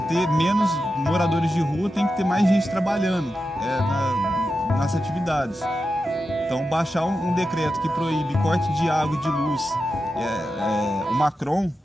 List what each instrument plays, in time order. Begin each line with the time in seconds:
Already playing: tanpura E2 B2 E3, bansuri A5
0.04 tabla te
0.14 bansuri B5, tabla na
0.38 tabla ke
0.49 tanpura E3
0.61 tabla na
0.83 bansuri A5, tabla te
1.06 bansuri A5, tabla na, tabla ge
1.11 tanpura E3
1.17 bansuri G#5
1.29 tabla te
1.51 tabla te
1.64 tabla te
1.73 tanpura E2, tabla ke
1.86 tabla te
1.97 bansuri F#5, tabla na
2.20 bansuri G#5, tabla ke
2.31 tabla te
2.35 tanpura B2
2.43 bansuri E5, tabla te
2.54 tabla te
2.65 bansuri E5, tabla ke
2.77 tabla te
2.89 tabla tin
2.97 tanpura E3
3.12 tabla na
3.35 bansuri G#5, tabla na
3.56 tanpura E3, bansuri A5, tabla ke
3.68 tabla te
3.79 bansuri B5, tabla na, tabla ge
4.02 tabla te
4.21 tanpura E2, tabla na
4.47 bansuri A5, tabla te
4.70 bansuri G#5, tabla na, tabla ge
4.81 tanpura B2
4.93 tabla te
5.16 tabla te
5.28 tabla te
5.39 tabla ke
5.44 tanpura E3
5.50 tabla te
5.61 bansuri F#5, tabla na
5.83 bansuri G#5, tabla te
6.04 tanpura E3, bansuri E5, tabla te
6.18 tabla te
6.28 bansuri E5, tabla ke
6.40 tabla te
6.53 tabla tin
6.67 tanpura E2
6.75 tabla na
6.98 bansuri G#5, tabla na
7.21 bansuri A5, tabla te
7.27 tanpura B2
7.44 bansuri B5, tabla na
7.66 tabla ke
7.89 tanpura E3, tabla na
8.12 bansuri A5, tabla te
8.34 bansuri G#5, tabla na, tabla ge
8.52 tanpura E3
8.57 tabla te
8.79 tabla na
9.02 bansuri B5, tabla ke
9.12 tanpura E2, bansuri C#6
9.24 bansuri D6, tabla na
9.35 bansuri C#6
9.46 bansuri B5, tabla te
9.57 bansuri A5
9.68 bansuri B5, tabla na
9.74 tanpura B2
9.80 bansuri A5
9.91 bansuri G#5, tabla ke
10.03 bansuri A5
10.14 bansuri G#5, tabla tin
10.25 bansuri B5
10.36 tanpura E3, tabla na
10.59 bansuri G#5, tabla na
10.82 bansuri A5, tabla te
10.97 tanpura E3
11.03 bansuri B5, tabla na